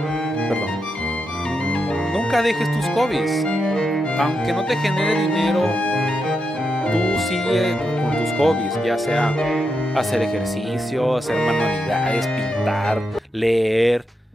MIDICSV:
0, 0, Header, 1, 4, 480
1, 0, Start_track
1, 0, Tempo, 619835
1, 35, Time_signature, 3, 2, 24, 8
1, 5795, Tempo, 631579
1, 10129, End_track
2, 0, Start_track
2, 0, Title_t, "Violin"
2, 0, Program_c, 0, 40
2, 39, Note_on_c, 0, 79, 67
2, 273, Note_off_c, 0, 79, 0
2, 283, Note_on_c, 0, 80, 60
2, 397, Note_off_c, 0, 80, 0
2, 410, Note_on_c, 0, 84, 70
2, 517, Note_off_c, 0, 84, 0
2, 522, Note_on_c, 0, 82, 70
2, 569, Note_off_c, 0, 82, 0
2, 644, Note_on_c, 0, 86, 67
2, 749, Note_off_c, 0, 86, 0
2, 753, Note_on_c, 0, 84, 69
2, 990, Note_off_c, 0, 84, 0
2, 998, Note_on_c, 0, 86, 72
2, 1128, Note_on_c, 0, 82, 63
2, 1139, Note_off_c, 0, 86, 0
2, 1243, Note_on_c, 0, 84, 73
2, 1255, Note_off_c, 0, 82, 0
2, 1357, Note_on_c, 0, 80, 62
2, 1368, Note_off_c, 0, 84, 0
2, 1477, Note_on_c, 0, 82, 80
2, 1489, Note_off_c, 0, 80, 0
2, 2178, Note_off_c, 0, 82, 0
2, 2183, Note_on_c, 0, 80, 68
2, 2316, Note_on_c, 0, 77, 63
2, 2328, Note_off_c, 0, 80, 0
2, 2428, Note_off_c, 0, 77, 0
2, 2432, Note_on_c, 0, 79, 67
2, 2494, Note_off_c, 0, 79, 0
2, 2669, Note_on_c, 0, 77, 68
2, 2788, Note_off_c, 0, 77, 0
2, 2804, Note_on_c, 0, 74, 57
2, 2905, Note_off_c, 0, 74, 0
2, 2909, Note_on_c, 0, 75, 68
2, 2971, Note_off_c, 0, 75, 0
2, 3137, Note_on_c, 0, 77, 67
2, 3257, Note_on_c, 0, 80, 74
2, 3268, Note_off_c, 0, 77, 0
2, 3371, Note_off_c, 0, 80, 0
2, 3376, Note_on_c, 0, 79, 73
2, 3620, Note_on_c, 0, 82, 74
2, 3632, Note_off_c, 0, 79, 0
2, 3856, Note_on_c, 0, 84, 76
2, 3867, Note_off_c, 0, 82, 0
2, 3992, Note_on_c, 0, 80, 68
2, 4004, Note_off_c, 0, 84, 0
2, 4102, Note_off_c, 0, 80, 0
2, 4107, Note_on_c, 0, 82, 78
2, 4238, Note_on_c, 0, 79, 65
2, 4249, Note_off_c, 0, 82, 0
2, 4346, Note_off_c, 0, 79, 0
2, 4351, Note_on_c, 0, 80, 80
2, 4711, Note_on_c, 0, 82, 80
2, 4722, Note_off_c, 0, 80, 0
2, 4824, Note_off_c, 0, 82, 0
2, 4829, Note_on_c, 0, 79, 72
2, 4946, Note_off_c, 0, 79, 0
2, 4963, Note_on_c, 0, 80, 67
2, 5082, Note_on_c, 0, 79, 77
2, 5093, Note_off_c, 0, 80, 0
2, 5314, Note_on_c, 0, 77, 80
2, 5326, Note_off_c, 0, 79, 0
2, 5799, Note_on_c, 0, 74, 80
2, 5810, Note_off_c, 0, 77, 0
2, 5916, Note_on_c, 0, 77, 66
2, 5927, Note_off_c, 0, 74, 0
2, 6037, Note_on_c, 0, 75, 68
2, 6048, Note_off_c, 0, 77, 0
2, 6167, Note_on_c, 0, 79, 71
2, 6178, Note_off_c, 0, 75, 0
2, 6282, Note_on_c, 0, 77, 71
2, 6293, Note_off_c, 0, 79, 0
2, 6523, Note_on_c, 0, 79, 68
2, 6535, Note_off_c, 0, 77, 0
2, 6764, Note_on_c, 0, 74, 65
2, 6775, Note_off_c, 0, 79, 0
2, 6989, Note_off_c, 0, 74, 0
2, 6993, Note_on_c, 0, 77, 68
2, 7229, Note_off_c, 0, 77, 0
2, 7232, Note_on_c, 0, 75, 65
2, 7280, Note_on_c, 0, 74, 53
2, 7292, Note_off_c, 0, 75, 0
2, 7335, Note_on_c, 0, 75, 67
2, 7346, Note_off_c, 0, 74, 0
2, 8440, Note_off_c, 0, 75, 0
2, 8687, Note_on_c, 0, 82, 80
2, 8924, Note_on_c, 0, 80, 76
2, 8935, Note_off_c, 0, 82, 0
2, 9154, Note_off_c, 0, 80, 0
2, 9158, Note_on_c, 0, 79, 78
2, 9278, Note_off_c, 0, 79, 0
2, 9288, Note_on_c, 0, 77, 71
2, 9399, Note_on_c, 0, 75, 75
2, 9410, Note_off_c, 0, 77, 0
2, 9625, Note_on_c, 0, 74, 70
2, 9637, Note_off_c, 0, 75, 0
2, 9862, Note_off_c, 0, 74, 0
2, 9866, Note_on_c, 0, 72, 65
2, 9927, Note_off_c, 0, 72, 0
2, 10102, Note_on_c, 0, 74, 73
2, 10129, Note_off_c, 0, 74, 0
2, 10129, End_track
3, 0, Start_track
3, 0, Title_t, "Lute"
3, 0, Program_c, 1, 24
3, 0, Note_on_c, 1, 58, 36
3, 9, Note_on_c, 1, 63, 37
3, 20, Note_on_c, 1, 67, 38
3, 32, Note_on_c, 1, 51, 39
3, 250, Note_off_c, 1, 51, 0
3, 283, Note_on_c, 1, 46, 39
3, 496, Note_off_c, 1, 46, 0
3, 521, Note_on_c, 1, 43, 40
3, 735, Note_off_c, 1, 43, 0
3, 753, Note_on_c, 1, 39, 40
3, 948, Note_off_c, 1, 58, 0
3, 970, Note_off_c, 1, 39, 0
3, 999, Note_on_c, 1, 41, 43
3, 1213, Note_off_c, 1, 41, 0
3, 1239, Note_on_c, 1, 43, 43
3, 1432, Note_off_c, 1, 63, 0
3, 1437, Note_off_c, 1, 67, 0
3, 1440, Note_on_c, 1, 58, 40
3, 1453, Note_off_c, 1, 43, 0
3, 1455, Note_on_c, 1, 62, 36
3, 1465, Note_on_c, 1, 68, 37
3, 1477, Note_on_c, 1, 41, 41
3, 1692, Note_off_c, 1, 41, 0
3, 1717, Note_on_c, 1, 46, 43
3, 1932, Note_off_c, 1, 46, 0
3, 1950, Note_on_c, 1, 50, 43
3, 2167, Note_off_c, 1, 50, 0
3, 2188, Note_on_c, 1, 53, 39
3, 2385, Note_off_c, 1, 58, 0
3, 2393, Note_off_c, 1, 62, 0
3, 2396, Note_on_c, 1, 58, 41
3, 2398, Note_off_c, 1, 68, 0
3, 2405, Note_off_c, 1, 53, 0
3, 2406, Note_on_c, 1, 63, 37
3, 2419, Note_on_c, 1, 67, 41
3, 2430, Note_on_c, 1, 51, 46
3, 2646, Note_off_c, 1, 51, 0
3, 2667, Note_on_c, 1, 55, 44
3, 2863, Note_off_c, 1, 58, 0
3, 2872, Note_off_c, 1, 63, 0
3, 2872, Note_on_c, 1, 58, 41
3, 2882, Note_on_c, 1, 63, 44
3, 2884, Note_off_c, 1, 67, 0
3, 2885, Note_off_c, 1, 55, 0
3, 2894, Note_on_c, 1, 67, 38
3, 2906, Note_on_c, 1, 51, 47
3, 3125, Note_off_c, 1, 51, 0
3, 3125, Note_off_c, 1, 58, 0
3, 3147, Note_on_c, 1, 48, 43
3, 3366, Note_off_c, 1, 48, 0
3, 3394, Note_on_c, 1, 46, 42
3, 3609, Note_off_c, 1, 46, 0
3, 3631, Note_on_c, 1, 50, 49
3, 3827, Note_off_c, 1, 63, 0
3, 3833, Note_off_c, 1, 67, 0
3, 3842, Note_on_c, 1, 61, 41
3, 3847, Note_off_c, 1, 50, 0
3, 3853, Note_on_c, 1, 63, 45
3, 3864, Note_on_c, 1, 67, 45
3, 3875, Note_on_c, 1, 51, 43
3, 4089, Note_off_c, 1, 51, 0
3, 4116, Note_on_c, 1, 55, 47
3, 4313, Note_off_c, 1, 61, 0
3, 4316, Note_on_c, 1, 60, 46
3, 4319, Note_off_c, 1, 63, 0
3, 4328, Note_on_c, 1, 63, 42
3, 4330, Note_off_c, 1, 55, 0
3, 4333, Note_off_c, 1, 67, 0
3, 4339, Note_on_c, 1, 68, 43
3, 4351, Note_on_c, 1, 44, 48
3, 4566, Note_off_c, 1, 44, 0
3, 4590, Note_on_c, 1, 48, 44
3, 4805, Note_off_c, 1, 48, 0
3, 4826, Note_on_c, 1, 51, 47
3, 5043, Note_off_c, 1, 51, 0
3, 5071, Note_on_c, 1, 48, 46
3, 5262, Note_off_c, 1, 60, 0
3, 5265, Note_off_c, 1, 63, 0
3, 5274, Note_off_c, 1, 68, 0
3, 5274, Note_on_c, 1, 63, 45
3, 5286, Note_off_c, 1, 48, 0
3, 5287, Note_on_c, 1, 65, 44
3, 5296, Note_on_c, 1, 72, 46
3, 5308, Note_on_c, 1, 45, 48
3, 5526, Note_off_c, 1, 45, 0
3, 5548, Note_on_c, 1, 41, 47
3, 5753, Note_off_c, 1, 63, 0
3, 5756, Note_on_c, 1, 58, 46
3, 5761, Note_off_c, 1, 65, 0
3, 5767, Note_off_c, 1, 41, 0
3, 5770, Note_on_c, 1, 65, 42
3, 5771, Note_off_c, 1, 72, 0
3, 5777, Note_on_c, 1, 70, 47
3, 5790, Note_on_c, 1, 46, 45
3, 6006, Note_off_c, 1, 46, 0
3, 6027, Note_on_c, 1, 50, 47
3, 6223, Note_off_c, 1, 58, 0
3, 6233, Note_on_c, 1, 58, 39
3, 6243, Note_off_c, 1, 65, 0
3, 6244, Note_off_c, 1, 50, 0
3, 6246, Note_on_c, 1, 63, 41
3, 6248, Note_off_c, 1, 70, 0
3, 6259, Note_on_c, 1, 70, 39
3, 6268, Note_on_c, 1, 46, 46
3, 6485, Note_off_c, 1, 46, 0
3, 6503, Note_on_c, 1, 43, 46
3, 6712, Note_off_c, 1, 58, 0
3, 6721, Note_on_c, 1, 58, 40
3, 6722, Note_off_c, 1, 43, 0
3, 6724, Note_off_c, 1, 63, 0
3, 6729, Note_on_c, 1, 65, 42
3, 6730, Note_off_c, 1, 70, 0
3, 6742, Note_on_c, 1, 68, 41
3, 6752, Note_on_c, 1, 46, 46
3, 6968, Note_off_c, 1, 46, 0
3, 6992, Note_on_c, 1, 50, 43
3, 7193, Note_off_c, 1, 58, 0
3, 7202, Note_on_c, 1, 58, 39
3, 7207, Note_off_c, 1, 65, 0
3, 7209, Note_off_c, 1, 50, 0
3, 7214, Note_off_c, 1, 68, 0
3, 7216, Note_on_c, 1, 63, 39
3, 7230, Note_on_c, 1, 67, 39
3, 7238, Note_on_c, 1, 51, 45
3, 7452, Note_off_c, 1, 58, 0
3, 7453, Note_off_c, 1, 51, 0
3, 7481, Note_on_c, 1, 48, 43
3, 7696, Note_off_c, 1, 48, 0
3, 7715, Note_on_c, 1, 44, 45
3, 7933, Note_off_c, 1, 44, 0
3, 7954, Note_on_c, 1, 43, 42
3, 8173, Note_off_c, 1, 43, 0
3, 8196, Note_on_c, 1, 46, 43
3, 8416, Note_off_c, 1, 46, 0
3, 8440, Note_on_c, 1, 50, 44
3, 8647, Note_off_c, 1, 63, 0
3, 8648, Note_on_c, 1, 58, 43
3, 8651, Note_off_c, 1, 67, 0
3, 8659, Note_off_c, 1, 50, 0
3, 8660, Note_on_c, 1, 67, 44
3, 8673, Note_on_c, 1, 70, 39
3, 8687, Note_on_c, 1, 51, 50
3, 9131, Note_off_c, 1, 58, 0
3, 9135, Note_off_c, 1, 51, 0
3, 9157, Note_on_c, 1, 48, 45
3, 9606, Note_off_c, 1, 48, 0
3, 9642, Note_on_c, 1, 44, 50
3, 10070, Note_off_c, 1, 67, 0
3, 10077, Note_off_c, 1, 70, 0
3, 10084, Note_off_c, 1, 44, 0
3, 10086, Note_on_c, 1, 58, 43
3, 10100, Note_on_c, 1, 68, 43
3, 10129, Note_off_c, 1, 58, 0
3, 10129, Note_off_c, 1, 68, 0
3, 10129, End_track
4, 0, Start_track
4, 0, Title_t, "Cello"
4, 0, Program_c, 2, 42
4, 36, Note_on_c, 2, 51, 56
4, 272, Note_off_c, 2, 51, 0
4, 276, Note_on_c, 2, 46, 53
4, 512, Note_off_c, 2, 46, 0
4, 515, Note_on_c, 2, 43, 53
4, 577, Note_off_c, 2, 43, 0
4, 755, Note_on_c, 2, 39, 45
4, 986, Note_off_c, 2, 39, 0
4, 991, Note_on_c, 2, 41, 52
4, 1228, Note_off_c, 2, 41, 0
4, 1234, Note_on_c, 2, 43, 54
4, 1470, Note_off_c, 2, 43, 0
4, 1475, Note_on_c, 2, 41, 58
4, 1710, Note_off_c, 2, 41, 0
4, 1714, Note_on_c, 2, 46, 57
4, 1776, Note_off_c, 2, 46, 0
4, 1957, Note_on_c, 2, 50, 58
4, 2188, Note_off_c, 2, 50, 0
4, 2193, Note_on_c, 2, 53, 54
4, 2255, Note_off_c, 2, 53, 0
4, 2430, Note_on_c, 2, 51, 57
4, 2666, Note_off_c, 2, 51, 0
4, 2672, Note_on_c, 2, 55, 56
4, 2910, Note_on_c, 2, 51, 58
4, 2922, Note_off_c, 2, 55, 0
4, 3141, Note_off_c, 2, 51, 0
4, 3145, Note_on_c, 2, 48, 55
4, 3381, Note_off_c, 2, 48, 0
4, 3385, Note_on_c, 2, 46, 61
4, 3619, Note_off_c, 2, 46, 0
4, 3623, Note_on_c, 2, 50, 55
4, 3859, Note_off_c, 2, 50, 0
4, 3864, Note_on_c, 2, 51, 60
4, 4102, Note_off_c, 2, 51, 0
4, 4109, Note_on_c, 2, 55, 56
4, 4345, Note_off_c, 2, 55, 0
4, 4349, Note_on_c, 2, 44, 60
4, 4411, Note_off_c, 2, 44, 0
4, 4588, Note_on_c, 2, 48, 64
4, 4823, Note_off_c, 2, 48, 0
4, 4826, Note_on_c, 2, 51, 59
4, 4888, Note_off_c, 2, 51, 0
4, 5068, Note_on_c, 2, 48, 55
4, 5304, Note_off_c, 2, 48, 0
4, 5312, Note_on_c, 2, 45, 60
4, 5373, Note_off_c, 2, 45, 0
4, 5546, Note_on_c, 2, 41, 62
4, 5608, Note_off_c, 2, 41, 0
4, 5797, Note_on_c, 2, 46, 64
4, 6034, Note_on_c, 2, 50, 58
4, 6046, Note_off_c, 2, 46, 0
4, 6270, Note_on_c, 2, 46, 59
4, 6281, Note_off_c, 2, 50, 0
4, 6504, Note_off_c, 2, 46, 0
4, 6508, Note_on_c, 2, 43, 50
4, 6569, Note_off_c, 2, 43, 0
4, 6752, Note_on_c, 2, 46, 57
4, 6812, Note_off_c, 2, 46, 0
4, 6995, Note_on_c, 2, 50, 54
4, 7227, Note_off_c, 2, 50, 0
4, 7232, Note_on_c, 2, 51, 57
4, 7469, Note_off_c, 2, 51, 0
4, 7478, Note_on_c, 2, 48, 55
4, 7713, Note_off_c, 2, 48, 0
4, 7720, Note_on_c, 2, 44, 57
4, 7955, Note_off_c, 2, 44, 0
4, 7963, Note_on_c, 2, 43, 52
4, 8194, Note_off_c, 2, 43, 0
4, 8198, Note_on_c, 2, 46, 53
4, 8433, Note_off_c, 2, 46, 0
4, 8438, Note_on_c, 2, 50, 51
4, 8499, Note_off_c, 2, 50, 0
4, 8683, Note_on_c, 2, 51, 66
4, 9133, Note_off_c, 2, 51, 0
4, 9165, Note_on_c, 2, 48, 64
4, 9630, Note_off_c, 2, 48, 0
4, 9642, Note_on_c, 2, 44, 63
4, 10105, Note_off_c, 2, 44, 0
4, 10129, End_track
0, 0, End_of_file